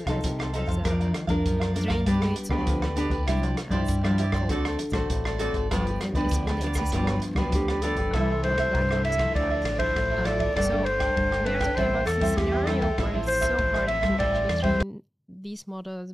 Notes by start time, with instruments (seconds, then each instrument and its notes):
Already playing: nylon-string guitar F3
0.06 fingered electric bass C2, nylon-string guitar C4 D#4 A4, cavaquinho A4 C5 F5, kick, cross-stick, closed hi-hat
0.24 fingered electric bass C2, nylon-string guitar C3, kick, closed hi-hat
0.40 cavaquinho A4 C5 F5, cross-stick
0.53 nylon-string guitar C4 D#4 A4, cavaquinho D#4 A4 C5 F5, closed hi-hat
0.67 fingered electric bass F2, cavaquinho A4 C5 F5, kick, closed hi-hat
0.84 fingered electric bass F2, nylon-string guitar F3 A#3 D4 A#4, cavaquinho D4 A#4 D5 F5, kick, cross-stick, closed hi-hat
1.00 cavaquinho A#4 D5 F5, closed hi-hat
1.14 muted cavaquinho stroke, cross-stick, closed hi-hat
1.27 fingered electric bass F2, nylon-string guitar A#3 D4 A#4, cavaquinho A#4 D5 F5, kick, closed hi-hat
1.46 fingered electric bass F#2, nylon-string guitar F3, kick, closed hi-hat
1.60 cavaquinho A#4 D5 F5, cross-stick, closed hi-hat
1.74 nylon-string guitar A#3 D4 A#4, cavaquinho D4 A#4 D5 F5, closed hi-hat
1.88 cavaquinho A#4 D5 F5, kick, cross-stick, closed hi-hat
2.06 fingered electric bass G2, nylon-string guitar G3 B3 D4 G4, cavaquinho D4 G4 B4 D5, kick, closed hi-hat
2.21 cavaquinho G4 B4 D5, cross-stick, closed hi-hat
2.35 muted cavaquinho stroke, closed hi-hat
2.49 fingered electric bass D2, nylon-string guitar B3 D4 G4, cavaquinho G4 B4 D5, kick, cross-stick
2.67 fingered electric bass D2, nylon-string guitar D3, kick, closed hi-hat
2.82 cavaquinho G4 B4 D5, cross-stick
2.96 nylon-string guitar B3 D4 G4, cavaquinho D4 G4 B4 D5, closed hi-hat
3.10 fingered electric bass D2, cavaquinho G4 B4 D5, kick, closed hi-hat
3.27 fingered electric bass C2, nylon-string guitar C3 G3 D4 E4, cavaquinho E4 G4 C5 D5, kick, cross-stick, closed hi-hat
3.43 cavaquinho G4 C5 D5, closed hi-hat
3.57 muted cavaquinho stroke, cross-stick, closed hi-hat
3.70 fingered electric bass G2, nylon-string guitar G3 D4 E4, cavaquinho G4 C5 D5, kick, closed hi-hat
3.88 fingered electric bass G2, nylon-string guitar G3, kick, closed hi-hat
4.03 nylon-string guitar G3 D4 E4, cavaquinho G4 C5 D5, cross-stick, closed hi-hat
4.18 cavaquinho E4 G4 C5 D5, closed hi-hat
4.32 cavaquinho G4 C5 D5, kick, cross-stick
4.48 fingered electric bass D2, nylon-string guitar D3 A3 C4 F#4, cavaquinho F#4 A4 C5 D5, kick, closed hi-hat
4.65 cavaquinho A4 C5 D5, cross-stick, closed hi-hat
4.79 muted cavaquinho stroke, closed hi-hat
4.92 fingered electric bass A1, nylon-string guitar A3 C4 F#4, cavaquinho A4 C5 D5, kick, cross-stick, closed hi-hat
5.10 fingered electric bass A1, nylon-string guitar A2, kick, closed hi-hat
5.25 cavaquinho A4 C5 D5, cross-stick
5.38 nylon-string guitar A3 C4 F#4, cavaquinho F#4 A4 C5 D5, closed hi-hat
5.52 fingered electric bass G#1, cavaquinho C5 D5, kick, closed hi-hat
5.57 cavaquinho A4
5.71 fingered electric bass G1, nylon-string guitar G2 F3 B3 D4, cavaquinho F4 G4 B4 D5, kick, cross-stick, closed hi-hat
5.86 cavaquinho G4 B4 D5, closed hi-hat
6.00 muted cavaquinho stroke, cross-stick, closed hi-hat
6.13 fingered electric bass D2, nylon-string guitar F3 B3 D4, cavaquinho G4 B4 D5, kick, closed hi-hat
6.31 fingered electric bass D2, nylon-string guitar D3, kick, closed hi-hat
6.47 cavaquinho G4 B4 D5, cross-stick, closed hi-hat
6.61 nylon-string guitar F3 B3 D4, cavaquinho F4 G4 B4 D5, closed hi-hat
6.75 cavaquinho G4 B4 D5, kick, cross-stick, closed hi-hat
6.92 fingered electric bass G1, nylon-string guitar G2 F3 B3 D4, cavaquinho F4 G4 B4 D5, kick, closed hi-hat
7.07 cavaquinho G4 B4 D5, cross-stick, closed hi-hat
7.22 muted cavaquinho stroke, closed hi-hat
7.35 fingered electric bass D2, nylon-string guitar F3 B3 D4, cavaquinho G4 B4 D5, kick, cross-stick
7.52 fingered electric bass D2, nylon-string guitar D3, clarinet G4, kick, closed hi-hat
7.68 cavaquinho G4 B4 D5, cross-stick
7.82 nylon-string guitar F3 B3 D4, cavaquinho F4 G4 B4 D5, clarinet A4, closed hi-hat
7.95 fingered electric bass G1, cavaquinho G4 B4 D5, kick, closed hi-hat
8.13 fingered electric bass C2, nylon-string guitar C3 G3 A3 E4, cavaquinho E4 A4 C5 E5, kick, cross-stick, ride
8.30 cavaquinho A4 C5 E5
8.43 nylon-string guitar G3 A3 E4, clarinet C5, muted cavaquinho stroke, ride
8.58 cavaquinho A4 C5 E5, kick, cross-stick, ride
8.74 fingered electric bass C2, nylon-string guitar G2, kick, ride
8.90 nylon-string guitar G3 A3 E4, cavaquinho A4 C5 E5, cross-stick
9.04 cavaquinho E4 A4 C5 E5, clarinet E5, ride
9.18 nylon-string guitar F3 A3 E4, cavaquinho A4 C5 E5, kick, cross-stick, ride
9.34 fingered electric bass D2, nylon-string guitar D3, cavaquinho F4 A4 D5 E5, clarinet D5, kick, ride
9.50 cavaquinho A4 D5 E5
9.64 fingered electric bass A1, muted cavaquinho stroke, cross-stick, ride
9.78 nylon-string guitar F3 A3 E4, cavaquinho A4 D5 E5, clarinet C5, kick, ride
9.96 fingered electric bass A1, nylon-string guitar A2, kick, cross-stick, ride
10.10 cavaquinho A4 D5 E5
10.24 nylon-string guitar F3 A3 E4, cavaquinho F4 A4 D5 E5, clarinet D5, cross-stick, ride
10.39 cavaquinho A4 D5 E5, kick, ride
10.56 fingered electric bass G1, nylon-string guitar G2 G3 A3 D4, cavaquinho D4 A4 D5 G5, clarinet D5, kick, cross-stick, ride
10.70 nylon-string guitar G3 A3 D4, cavaquinho A4 D5 G5
10.85 clarinet C5, muted cavaquinho stroke, ride
10.99 cavaquinho A4 D5 G5, kick, cross-stick, ride
11.16 fingered electric bass G1, nylon-string guitar D3 G3 A3 D4, kick, ride
11.32 cavaquinho A4 D5 G5, cross-stick
11.45 nylon-string guitar G3 A3 D4, cavaquinho D4 A4 D5 G5, clarinet B4, ride
11.60 cavaquinho A4 D5 G5, kick, cross-stick, ride
11.76 fingered electric bass A1, nylon-string guitar A2 G3 C4 E4, cavaquinho A4 C5 E5 G5, clarinet C5, kick, ride
11.93 cavaquinho C5 E5 G5
12.05 fingered electric bass E2, clarinet A4, cross-stick, ride
12.20 nylon-string guitar G3 C4 E4, cavaquinho C5 E5 G5, kick, ride
12.37 fingered electric bass E2, nylon-string guitar E3, clarinet G4, kick, cross-stick, ride
12.52 cavaquinho C5 E5 G5
12.66 nylon-string guitar G3 C4 E4, clarinet A4, cavaquinho A4 C5 E5 G5, cross-stick, ride
12.82 cavaquinho C5 E5 G5, kick, ride
12.98 fingered electric bass A1, nylon-string guitar A2 F3 C4 E4, cavaquinho F4 A4 C5 E5, kick, cross-stick, ride
13.13 nylon-string guitar F3 C4 E4, cavaquinho A4 C5 E5
13.27 clarinet C5, muted cavaquinho stroke, ride
13.41 cavaquinho A4 C5 E5, kick, cross-stick, ride
13.59 fingered electric bass A1, nylon-string guitar A2 F3 C4 E4, kick, ride
13.74 cavaquinho A4 C5 E5, cross-stick
13.87 nylon-string guitar F3 C4 E4, cavaquinho F4 A4 C5 E5, clarinet E5, ride
14.01 nylon-string guitar G3 C4 E4, cavaquinho A4 C5 E5, kick, cross-stick, ride
14.18 fingered electric bass A1, nylon-string guitar A2, cavaquinho A4 C5 E5 G5, clarinet D5, kick, ride
14.32 cavaquinho C5 E5 G5
14.49 fingered electric bass E2, muted cavaquinho stroke, cross-stick, ride
14.63 nylon-string guitar G3 C4 E4, clarinet C5, cavaquinho C5 E5 G5, kick, ride
14.80 nylon-string guitar E3